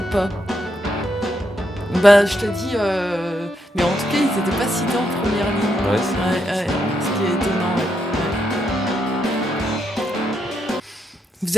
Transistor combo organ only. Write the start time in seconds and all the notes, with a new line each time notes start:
Already playing: F#4
0.48 F#4
0.66 A4
1.03 B4
1.58 A4
1.95 F#4
2.30 F#4
2.47 E4
2.83 D4
9.73 C#5
9.78 D5
9.98 C5
10.16 A4
10.33 F4
10.51 D4
10.71 C4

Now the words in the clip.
pas. Bah, je te dis. euh, Mais en tout cas, ils n'étaient pas cités en première ligne. Ouais, c'est- c'est marrant, Ce qui est étonnant, ouais. ouais. Vous